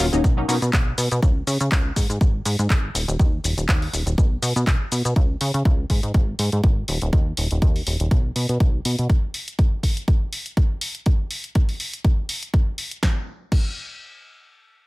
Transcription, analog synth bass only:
0.00 0.10 D#1 medium
0.13 0.22 D#1 medium
0.24 0.44 B1 medium
0.48 0.59 B2 medium
0.62 0.71 B2 medium
0.73 0.94 B1 medium
0.98 1.09 B2 medium
1.12 1.20 B2 medium
1.23 1.43 C#2 medium
1.47 1.58 C#3 medium
1.61 1.69 C#3 medium
1.72 1.92 C#2 loud
1.96 2.07 G#2 medium
2.09 2.19 G#2 medium
2.21 2.41 G#1 medium
2.46 2.56 G#2 medium
2.59 2.68 G#2 medium
2.70 2.90 G#1 medium
2.95 3.05 D#1 medium
3.08 3.17 D#1 medium
3.19 3.40 D#2 medium
3.44 3.55 D#1 medium
3.57 3.66 D#1 medium
3.69 3.89 D#2 loud
3.93 4.04 D#1 medium
4.06 4.15 D#1 medium
4.18 4.38 B1 medium
4.42 4.53 B2 medium
4.56 4.65 B2 loud
4.67 4.78 B1 medium
4.92 5.02 B2 medium
5.05 5.14 B2 medium
5.16 5.36 C#2 loud
5.41 5.52 C#3 medium
5.54 5.63 C#3 medium
5.65 5.85 C#2 loud
5.90 6.01 G#2 medium
6.03 6.12 G#2 medium
6.14 6.35 G#1 medium
6.39 6.50 G#2 medium
6.53 6.61 G#2 medium
6.64 6.84 G#1 medium
6.88 6.99 D#1 medium
7.02 7.11 D#1 medium
7.13 7.33 D#2 medium
7.38 7.48 D#1 medium
7.51 7.60 D#1 medium
7.62 7.82 D#2 loud
7.87 7.97 D#1 medium
8.00 8.09 D#1 medium
8.11 8.31 B1 medium
8.36 8.46 B2 medium
8.49 8.58 B2 medium
8.60 8.80 B1 medium
8.85 8.96 B2 medium
8.99 9.07 B2 medium

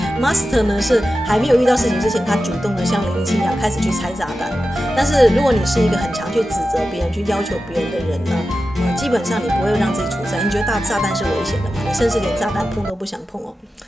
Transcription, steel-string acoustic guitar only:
0.02 0.50 D#3 medium
0.27 0.40 G3 medium
0.27 0.40 A#3 medium
0.27 0.40 D#4 medium
0.27 0.38 G4 medium
0.40 0.53 D#4 soft
0.40 0.52 G4 medium
0.53 1.00 A#2 loud
0.78 0.90 G3 medium
0.78 0.90 A#3 medium
0.78 0.90 D#4 medium
0.78 0.90 G4 medium
0.91 1.03 D#4 medium
0.91 1.02 G4 medium
1.03 1.50 D#3 medium
1.28 1.40 G3 medium
1.28 1.40 A#3 medium
1.28 1.40 D#4 medium
1.28 1.39 G4 medium
1.40 1.53 D#4 soft
1.40 1.52 G4 medium
1.54 2.01 A#2 medium
1.77 2.01 G3 medium
1.77 2.02 A#3 medium
1.77 2.02 D#4 loud
1.77 2.02 G4 loud
2.03 2.50 F2 medium
2.27 2.39 F3 medium
2.27 2.40 A3 loud
2.27 2.40 C4 medium
2.27 2.39 F4 loud
2.40 2.53 C4 soft
2.40 2.52 F4 medium
2.54 3.00 C3 medium
2.77 3.01 F3 medium
2.77 3.01 A3 medium
2.77 3.01 C4 medium
2.77 3.01 F4 medium
3.02 3.49 F2 medium
3.27 3.39 F3 medium
3.27 3.39 A3 medium
3.27 3.39 C4 loud
3.27 3.37 F4 medium
3.39 3.52 C4 soft
3.39 3.51 F4 medium
3.51 3.99 C3 loud
3.77 3.89 F3 medium
3.77 3.89 A3 medium
3.77 3.89 C4 loud
3.77 3.89 F4 loud
3.90 4.02 C4 medium
3.90 4.01 F4 medium
4.03 4.50 A#2 medium
4.27 4.39 D3 medium
4.27 4.39 A#3 medium
4.27 4.39 D4 loud
4.27 4.37 F4 loud
4.39 4.51 D4 soft
4.39 4.51 F4 medium
4.52 4.99 F2 medium
4.76 5.00 D3 medium
4.76 5.00 A#3 medium
4.76 5.00 D4 loud
4.76 5.00 F4 loud
5.01 5.48 F2 medium
5.26 5.38 F3 medium
5.26 5.38 A3 medium
5.26 5.39 C4 loud
5.26 5.37 F4 medium
5.39 5.51 C4 soft
5.39 5.50 F4 medium
5.52 5.98 C3 loud
5.75 5.87 F3 medium
5.75 5.88 A3 medium
5.75 5.88 C4 loud
5.75 5.87 F4 loud
5.88 6.01 C4 soft
5.88 6.00 F4 medium
6.02 6.48 D#3 medium
6.25 6.37 G3 medium
6.25 6.38 A#3 medium
6.25 6.38 D#4 medium
6.25 6.38 G4 loud
6.39 6.51 D#4 soft
6.39 6.50 G4 medium
6.51 6.98 A#2 medium
6.76 6.88 G3 loud
6.76 6.88 A#3 medium
6.76 6.88 D#4 loud
6.76 6.87 G4 medium
6.88 7.01 D#4 soft
6.88 7.00 G4 medium
7.01 7.48 D#3 medium
7.25 7.37 G3 medium
7.25 7.38 A#3 medium
7.25 7.38 D#4 medium
7.25 7.37 G4 medium
7.38 7.50 D#4 medium
7.38 7.50 G4 medium
7.51 7.98 A#2 medium
7.75 7.87 G3 loud
7.75 7.87 A#3 medium
7.75 7.87 D#4 medium
7.75 7.87 G4 loud
7.90 8.01 D#4 medium
8.00 8.47 F2 medium
8.26 8.37 F3 medium
8.26 8.38 A3 medium
8.26 8.38 C4 loud
8.26 8.37 F4 medium
8.39 8.50 C4 soft
8.39 8.50 F4 medium
8.51 8.98 C3 loud
8.75 8.87 F3 loud
8.75 8.87 A3 loud
8.75 8.87 C4 loud
8.75 8.87 F4 medium
8.88 9.00 C4 soft
8.88 9.00 F4 medium
9.00 9.47 F2 medium
9.25 9.37 F3 medium
9.25 9.37 A3 medium
9.25 9.37 C4 medium
9.25 9.37 F4 medium
9.38 9.50 C4 soft
9.38 9.49 F4 medium
9.50 9.97 C3 loud
9.74 9.86 F3 medium
9.74 9.87 A3 loud
9.74 9.87 C4 medium
9.74 9.85 F4 medium
9.86 9.99 C4 soft
9.86 9.98 F4 medium
10.00 10.47 C3 medium
10.24 10.48 E3 medium
10.24 10.48 G3 medium
10.24 10.48 D4 loud
10.24 10.49 E4 loud
10.50 10.97 G2 medium
10.74 10.86 E3 medium
10.74 10.86 G3 medium
10.74 10.86 D4 loud
10.74 10.86 E4 medium
10.87 10.99 D4 soft
10.87 10.98 E4 medium
10.99 11.46 C3 medium
11.23 11.47 E3 medium
11.23 11.47 G3 medium
11.23 11.48 D4 medium
11.23 11.48 E4 loud
11.49 11.96 G2 loud
11.74 11.97 E3 medium
11.74 11.98 G3 medium
11.74 11.98 D4 medium
11.74 11.98 E4 loud
11.99 12.46 A#2 medium
12.23 12.35 D3 medium
12.23 12.35 A#3 loud
12.23 12.36 D4 medium
12.23 12.34 F4 medium
12.36 12.48 D4 soft
12.36 12.48 F4 medium
12.49 12.72 A2 medium
12.73 12.90 G2 medium

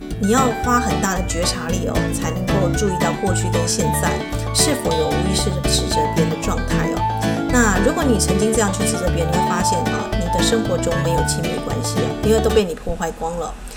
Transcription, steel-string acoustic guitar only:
0.00 0.11 D4 soft
0.10 0.61 A2 medium
0.37 0.50 D3 medium
0.37 0.50 A3 medium
0.37 0.51 D4 medium
0.37 0.49 F#4 medium
0.50 0.64 D4 soft
0.50 0.63 F#4 medium
0.64 0.88 D3 medium
0.89 1.03 D3 medium
0.89 1.03 A3 loud
0.89 1.03 D4 loud
0.89 1.02 F#4 loud
1.03 1.16 D4 soft
1.03 1.16 F#4 medium
1.16 1.41 F#2 medium
1.42 1.68 B2 medium
1.69 2.19 A2 medium
1.95 2.08 E3 loud
1.95 2.08 A3 loud
1.95 2.09 C#4 loud
1.95 2.07 E4 loud
2.08 2.22 C#4 medium
2.08 2.21 E4 medium
2.22 2.72 E2 medium
2.47 2.61 E3 medium
2.47 2.61 A3 medium
2.47 2.61 C#4 loud
2.47 2.60 E4 medium
2.61 2.75 C#4 medium
2.61 2.74 E4 medium
2.74 2.99 D3 loud
3.00 3.13 D3 loud
3.00 3.14 A3 loud
3.00 3.14 D4 loud
3.00 3.12 F#4 loud
3.13 3.27 D4 soft
3.13 3.26 F#4 medium
3.27 3.77 A2 medium
3.52 3.78 D3 medium
3.52 3.79 A3 medium
3.52 3.79 D4 medium
3.52 3.79 F#4 loud
3.80 4.04 D3 medium
4.06 4.19 D3 medium
4.06 4.19 A3 medium
4.06 4.20 D4 loud
4.06 4.18 F#4 loud
4.19 4.33 D4 soft
4.19 4.32 F#4 medium
4.32 4.83 A2 medium
4.59 4.72 D3 medium
4.59 4.72 A3 medium
4.59 4.72 D4 medium
4.59 4.71 F#4 loud
4.72 4.85 D4 medium
4.72 4.85 F#4 medium
4.85 5.09 D3 medium
5.11 5.36 D3 medium
5.11 5.37 A3 loud
5.11 5.37 D4 loud
5.11 5.37 F#4 loud
5.38 5.88 A2 medium
5.64 5.77 D3 medium
5.64 5.77 A3 medium
5.64 5.78 D4 medium
5.64 5.76 F#4 loud
5.77 5.91 D4 soft
5.77 5.90 F#4 medium
5.91 6.41 A2 loud
6.16 6.30 E3 loud
6.16 6.30 A3 loud
6.16 6.30 C#4 loud
6.16 6.29 E4 loud
6.31 6.44 C#4 medium
6.31 6.43 E4 medium
6.44 6.94 E2 medium
6.70 6.83 E3 medium
6.70 6.83 A3 medium
6.70 6.83 C#4 medium
6.70 6.82 E4 medium
6.83 6.97 C#4 soft
6.83 6.96 E4 medium
6.97 7.47 A2 medium
7.23 7.36 E3 medium
7.23 7.36 A3 loud
7.23 7.36 C#4 loud
7.23 7.35 E4 loud
7.36 7.49 C#4 medium
7.36 7.49 E4 medium
7.49 7.99 E2 medium
7.75 7.88 E3 medium
7.75 7.89 A3 medium
7.75 7.89 C#4 medium
7.75 7.88 E4 medium
7.89 8.02 C#4 soft
7.89 8.01 E4 medium
8.02 8.27 D3 medium
8.28 8.53 D3 loud
8.28 8.53 A3 loud
8.28 8.54 D4 loud
8.28 8.54 F#4 loud
8.54 9.04 A2 medium
8.81 8.94 D3 medium
8.81 8.94 A3 medium
8.81 8.94 D4 medium
8.81 8.93 F#4 medium
8.94 9.08 D4 soft
8.94 9.07 F#4 medium
9.07 9.32 D3 medium
9.33 9.58 D3 medium
9.33 9.59 A3 loud
9.33 9.59 D4 loud
9.33 9.59 F#4 loud
9.60 10.10 A2 medium
9.85 9.99 D3 medium
9.85 9.99 A3 medium
9.85 9.99 D4 medium
9.85 9.98 F#4 loud
9.99 10.13 D4 soft
9.99 10.12 F#4 medium
10.13 10.63 A2 medium
10.38 10.52 E3 loud
10.38 10.52 A3 loud
10.38 10.52 C#4 loud
10.38 10.50 E4 loud
10.52 10.65 C#4 soft
10.52 10.64 E4 medium
10.65 10.90 B2 medium
10.91 11.17 C#3 medium
11.18 11.43 D3 medium
11.44 11.57 D3 loud
11.44 11.57 A3 loud
11.44 11.57 D4 loud
11.44 11.55 F#4 loud
11.57 11.71 D4 medium
11.57 11.70 F#4 medium
11.70 12.21 A2 medium
11.95 12.09 D3 medium
11.95 12.10 A3 loud
11.95 12.10 D4 medium
11.95 12.09 F#4 medium
12.10 12.23 D4 soft
12.10 12.23 F#4 medium
12.23 12.48 D3 medium
12.50 12.60 D3 loud
12.50 12.60 A3 medium
12.50 12.60 D4 loud
12.50 12.60 F#4 loud

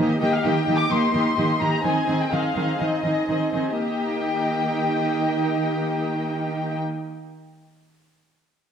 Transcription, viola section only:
0.00 0.20 A#3 soft
0.00 0.20 D#4 soft
0.22 0.43 A#3 soft
0.22 0.43 D#4 soft
0.45 0.66 A#3 soft
0.45 0.66 D#4 soft
0.67 0.89 A#3 soft
0.67 0.89 D#4 soft
0.90 1.13 A#3 soft
0.90 1.13 D#4 soft
1.14 1.36 A#3 soft
1.14 1.36 D#4 soft
1.37 1.59 A#3 soft
1.37 1.59 D#4 soft
1.61 1.84 A#3 soft
1.61 1.83 D#4 soft
1.84 2.06 C4 soft
1.84 2.06 D#4 soft
2.08 2.31 C4 soft
2.08 2.31 D#4 soft
2.32 2.55 C4 soft
2.32 2.55 D#4 soft
2.56 2.79 C4 soft
2.56 2.79 D#4 soft
2.80 3.04 C4 soft
2.80 3.04 D#4 soft
3.05 3.28 C4 soft
3.05 3.28 D#4 soft
3.30 3.54 C4 soft
3.30 3.54 D#4 soft
3.55 3.79 C4 soft
3.55 3.79 D#4 soft
3.80 6.79 A#3 soft
3.80 6.79 D#4 soft

